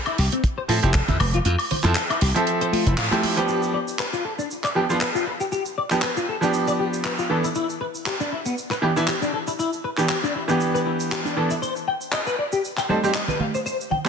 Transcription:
0.06 E4, closed hi-hat, high woodblock
0.18 C2 G4, open hi-hat
0.32 C4, closed hi-hat
0.44 kick, closed hi-hat
0.58 C5
0.68 A2 F3 C4 E4 F4 A4, open hi-hat, high conga
0.82 F1 F3 C4 E4 G4, closed hi-hat
0.94 A4, kick, clap, closed hi-hat
1.08 F2 E4, kick, closed hi-hat, low conga
1.20 F1 B4, open hi-hat, high conga, low conga, high woodblock
1.34 F4, closed hi-hat
1.45 F2 F4, closed hi-hat
1.59 open hi-hat, high woodblock
1.71 C5, open hi-hat, low conga
1.83 F2 F3 C4 E4 A4, clap, closed hi-hat
1.95 A4, clap, closed hi-hat
2.10 E4, closed hi-hat, high woodblock
2.21 C2 G4, open hi-hat
2.34 F3 C4 A4 E5, closed hi-hat
2.47 closed hi-hat
2.61 C5, closed hi-hat
2.72 F4, open hi-hat, high conga
2.86 F1 E4, closed hi-hat
2.98 A2 F5, clap, closed hi-hat
3.11 F3 C4 E4 G4 A4, closed hi-hat, high conga
3.23 E4, open hi-hat, high conga
3.37 F3 B3 D4 G4 C5, closed hi-hat
3.48 G4, shaker
3.63 shaker
3.74 D5
3.88 shaker
3.99 B4, clap, shaker
4.13 F4, shaker
4.25 A4
4.38 D4, shaker
4.51 shaker
4.64 D5, clap, shaker
4.75 F3 B3 D4 G4
4.89 F3 B3 D4 F4, shaker
5.01 B4, clap, shaker
5.15 F4, shaker
5.27 B4
5.40 G4, shaker
5.52 G4, shaker
5.66 shaker
5.78 D5
5.90 F3 B3 D4 G4, clap, shaker
6.02 B4, clap, shaker
6.17 F4, shaker
6.29 A4
6.41 F3 B3 D4 G4, shaker
6.54 shaker
6.68 D5, shaker
6.79 G4
6.94 shaker
7.05 B4, clap, shaker
7.19 F4, shaker
7.30 E3 B3 D4 A4
7.44 E4, shaker
7.55 E4, shaker
7.70 shaker
7.81 B4
7.95 shaker
8.06 G4, clap, shaker
8.20 D4, shaker
8.32 E4
8.46 B3, shaker
8.58 shaker
8.71 B4, clap, shaker
8.82 E3 B3 D4 E4 G4
8.96 E3 B3 D4 E4, shaker
9.08 G4, clap, shaker
9.22 D4, shaker
9.34 A4
9.47 E4, shaker
9.59 E4, shaker
9.73 shaker
9.84 B4
9.97 E3 B3 D4 G4, clap, shaker
10.09 G4, clap, shaker
10.23 D4, shaker
10.35 E4
10.48 E3 B3 D4 G4, shaker
10.61 shaker
10.74 B4, shaker
10.86 E4
11.00 shaker
11.11 G4, clap, shaker
11.25 D4, shaker
11.36 E3 B3 D4 A4
11.51 E4, shaker
11.62 C5, shaker
11.76 shaker
11.88 G5
12.01 shaker
12.12 D#5, clap, shaker
12.27 B4, shaker
12.39 D5
12.52 G4, shaker
12.65 shaker
12.77 G5, clap, shaker
12.89 G3 C4 D#4 A4 C5, high conga
13.03 G3 C4 D#4 G4, shaker
13.14 D#5, clap, shaker
13.28 B4, low conga, shaker
13.40 F5, high conga, low conga
13.55 C5, shaker
13.66 C5, shaker
13.81 shaker
13.91 G5, low conga
14.05 G3 C4

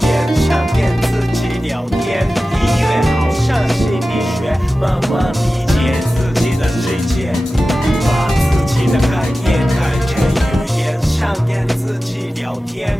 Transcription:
0.01 D#2 A#3 D4 D#4 G4
0.27 D#4
0.37 A#3 D#4 G4
0.50 F4
0.74 D#2 G4
0.83 A#1 G4
0.90 G4
0.98 G4
1.05 G4
1.13 G4
1.21 G4
1.28 A#3 G4
1.33 D#4 F4 G4
1.44 G4
1.50 G4
1.91 G2 A#3 D4 F4 G4
1.99 F4
2.07 F4
2.14 F4
2.22 F4
2.29 F4
2.37 F4
2.44 F4
2.51 F4
2.60 G2 A#3 D4 F4
2.67 F4
2.75 D2
2.82 A4
2.96 A#3 D4 G4
3.06 G4
3.55 G4
3.79 F2 A3 C4 F4
4.02 F4
4.14 A3 C4 D#4
4.51 F2
4.62 C2
5.08 A3 C4 D4
5.21 G1
5.44 A1
5.68 A#1 A3 C4 D4 F4, kick, closed hi-hat
5.80 high conga
5.93 cross-stick, closed hi-hat
6.05 closed hi-hat
6.16 kick, closed hi-hat
6.39 A#1 A#3 D4 F4, closed hi-hat, low conga
6.51 F2, closed hi-hat
6.63 A#3, kick, closed hi-hat
6.75 A#3 D4 F4
6.87 cross-stick, closed hi-hat
6.98 closed hi-hat, high conga
7.10 kick, closed hi-hat
7.34 cross-stick, closed hi-hat, high conga, low conga
7.46 closed hi-hat
7.57 F1 A3 C4 D4 F4, kick, closed hi-hat
7.70 high conga
7.82 D#4, cross-stick, closed hi-hat
7.92 A3 C4 F4, closed hi-hat
8.05 F4, kick, closed hi-hat
8.28 F1 G4, closed hi-hat, low conga
8.41 C2, closed hi-hat
8.52 kick, closed hi-hat
8.76 cross-stick, closed hi-hat
8.86 A3 C4 F4, closed hi-hat, high conga
8.99 kick, closed hi-hat
9.22 cross-stick, closed hi-hat, high conga, low conga
9.36 closed hi-hat
9.45 C2 G3 A#3 C4 D#4, kick, closed hi-hat
9.54 A#3
9.58 A#3, high conga
9.68 A#3, cross-stick, closed hi-hat
9.76 A#3
9.82 A#3, closed hi-hat
9.91 A#3, kick, closed hi-hat
9.99 A#3
10.07 A#3
10.14 C2 G3 A#3 C4, closed hi-hat, low conga
10.18 A#3 D#4
10.29 G2, closed hi-hat
10.40 C4, kick, closed hi-hat
10.52 G3 C4 D#4

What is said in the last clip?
想跟自己聊天。音乐好像心理学，慢慢理解自己的世界。把自己的概念改成语言，想跟自己聊天。